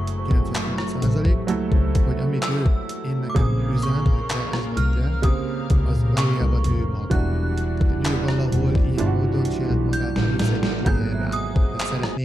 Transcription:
Already playing: F#1 F#3 A3 E4 G#4 C#6
0.07 closed hi-hat
0.31 kick
0.54 clap, closed hi-hat
0.78 cross-stick
1.02 A1, closed hi-hat
1.25 kick
1.47 C#2 F#3 A3 E4 A4, closed hi-hat
1.72 C#2, kick
1.95 kick, closed hi-hat
2.42 E6, clap, closed hi-hat
2.66 kick
2.89 closed hi-hat
3.30 D6
3.35 A#1 C#3 A#3 C4 G#4 A#4 F5 D#6, kick, closed hi-hat
3.82 C#6, closed hi-hat
4.06 kick
4.29 clap, closed hi-hat
4.53 cross-stick
4.77 C2 F6, closed hi-hat
5.22 C#3 A#3 C4 G4 A#4 D#6, kick, closed hi-hat
5.70 C#2, kick, closed hi-hat
5.94 A#2
6.17 C#6, clap, closed hi-hat
6.41 C2
6.64 F1, closed hi-hat
7.10 E1 E3 F#3 G3 D4 F#4 F#6, kick, closed hi-hat
7.17 G3
7.58 closed hi-hat
7.81 kick
8.04 clap, closed hi-hat
8.28 cross-stick
8.52 E1, closed hi-hat
8.75 kick
8.98 G1 E3 G3 D4 F4, closed hi-hat
9.07 F#4
9.45 B1, closed hi-hat
9.69 B1
9.93 G6, closed hi-hat
10.16 A1, snare
10.39 A1, snare, closed hi-hat
10.63 snare
10.85 G#1 F#3 G#3 A#3 B3 F#4 G#4 D#5 G6, kick, closed hi-hat
10.98 F#6
11.32 D#6, closed hi-hat
11.56 kick
11.79 clap, closed hi-hat
12.03 cross-stick

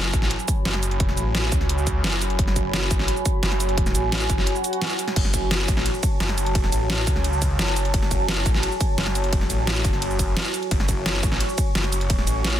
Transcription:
Already playing: F#1 F#4 C#5 G#5 B5
0.13 A1, kick, closed hi-hat, cabasa
0.22 snare
0.31 closed hi-hat
0.39 cabasa
0.48 kick, closed hi-hat, cabasa
0.65 F#1, snare, closed hi-hat
0.74 snare, closed hi-hat
0.83 closed hi-hat, cabasa
0.91 closed hi-hat
1.00 kick, closed hi-hat
1.09 snare
1.17 A1, closed hi-hat, cabasa
1.35 snare, closed hi-hat
1.52 C#2, kick, closed hi-hat, cabasa
1.61 snare
1.69 closed hi-hat
1.78 cabasa
1.87 kick, closed hi-hat, cabasa
2.04 F#1, snare, closed hi-hat
2.13 closed hi-hat
2.21 closed hi-hat, cabasa
2.30 closed hi-hat
2.39 F#1, kick, closed hi-hat
2.47 snare
2.56 kick, closed hi-hat, cabasa
2.73 snare, closed hi-hat
2.91 A1, kick, closed hi-hat, cabasa
2.99 snare
3.08 closed hi-hat
3.17 cabasa
3.25 kick, closed hi-hat, cabasa
3.43 F#1, snare, closed hi-hat
3.52 snare, closed hi-hat
3.60 closed hi-hat, cabasa
3.69 closed hi-hat
3.78 kick, closed hi-hat
3.86 snare, cabasa
3.95 A1, closed hi-hat, cabasa
4.12 snare, closed hi-hat
4.21 cabasa
4.30 F#1, kick, closed hi-hat, cabasa
4.38 snare
4.47 closed hi-hat, swell
4.56 cabasa
4.64 closed hi-hat, cabasa
4.73 closed hi-hat
4.82 snare, closed hi-hat
4.90 closed hi-hat, cabasa
4.99 closed hi-hat, cabasa
5.08 snare, closed hi-hat
5.16 F#1 A5, kick, closed hi-hat, crash, ride
5.25 snare
5.34 kick, closed hi-hat, ride, cabasa
5.51 snare, closed hi-hat, ride
5.68 A1, kick, closed hi-hat, ride, cabasa
5.77 snare
5.86 closed hi-hat, ride
5.94 cabasa
6.03 kick, closed hi-hat, ride, cabasa
6.20 F#1, snare, closed hi-hat, ride
6.29 snare, closed hi-hat
6.38 closed hi-hat, ride, cabasa
6.46 closed hi-hat
6.55 kick, closed hi-hat, ride
6.64 snare
6.72 A1, closed hi-hat, ride, cabasa
6.90 snare, closed hi-hat, ride
7.07 C#2, kick, closed hi-hat, ride, cabasa
7.16 snare
7.24 closed hi-hat, ride
7.33 cabasa
7.42 kick, closed hi-hat, ride, cabasa
7.59 F#1, snare, closed hi-hat, ride
7.68 closed hi-hat
7.76 closed hi-hat, ride, cabasa
7.85 closed hi-hat
7.94 F#1, kick, closed hi-hat, ride
8.02 snare
8.11 kick, closed hi-hat, ride, cabasa
8.28 snare, closed hi-hat, ride
8.46 A1, kick, closed hi-hat, ride, cabasa
8.54 snare
8.63 closed hi-hat, ride
8.72 cabasa
8.81 kick, closed hi-hat, ride, cabasa
8.98 F#1, snare, closed hi-hat, ride
9.07 snare, closed hi-hat
9.15 closed hi-hat, ride, cabasa
9.24 closed hi-hat
9.33 kick, closed hi-hat, ride
9.41 snare
9.50 A1, closed hi-hat, ride, cabasa
9.67 snare, closed hi-hat, ride
9.76 cabasa
9.85 F#1, kick, closed hi-hat, ride, cabasa
9.93 snare
10.02 closed hi-hat, ride
10.11 cabasa
10.19 kick, closed hi-hat, ride, cabasa
10.37 snare, closed hi-hat, ride
10.45 closed hi-hat, cabasa
10.54 closed hi-hat, ride, cabasa
10.63 closed hi-hat
10.71 F#1 C#6, kick, closed hi-hat, ride
10.80 snare
10.89 kick, closed hi-hat, ride, cabasa
11.06 snare, closed hi-hat, ride
11.23 A1, kick, closed hi-hat, ride, cabasa
11.32 snare
11.40 closed hi-hat, ride
11.49 cabasa
11.58 kick, closed hi-hat, ride, cabasa
11.75 F#1, snare, closed hi-hat, ride
11.84 snare, closed hi-hat
11.92 closed hi-hat, ride, cabasa
12.01 closed hi-hat
12.10 kick, closed hi-hat, ride
12.19 snare
12.27 A1, closed hi-hat, ride, cabasa
12.45 snare, closed hi-hat, ride

